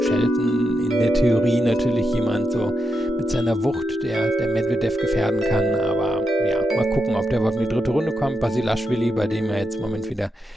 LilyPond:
\new Staff \with { instrumentName = "Vibraphone" } { \time 4/4 \key a \mixolydian \tempo 4 = 70 << { <d' fis'>4 <b' d''>2~ <b' d''>8 r8 | r4 <g' cis''>4 <g' b'>8 <b' e''>4 <b' d''>8 | <a' cis''>2. r4 | } \\ { b8 fis'8 e'8 fis'8 b8 e'8 fis'8 e'8 | e'8 g'8 e'8 g'8 e'8 g'8 e'8 g'8 | a8 a'8 e'8 a'8 a8 e'8 a'8 e'8 | } >> }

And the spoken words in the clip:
Shelton in der Theorie natürlich jemand so mit seiner Wucht, der, der Medvedev gefährden kann, aber ja, mal gucken, ob der überhaupt in die dritte Runde kommt. Basilashvili, bei dem ja jetzt im Moment wieder